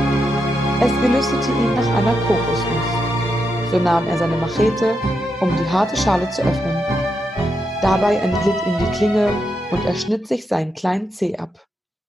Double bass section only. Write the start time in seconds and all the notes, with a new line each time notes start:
Already playing: C#2
1.76 A#1
4.55 C2
5.03 C2
5.49 C2
5.96 C2
6.43 C2
6.89 C2
7.37 E1
7.84 E1
8.32 E1
8.79 E1
9.27 E1
9.75 E1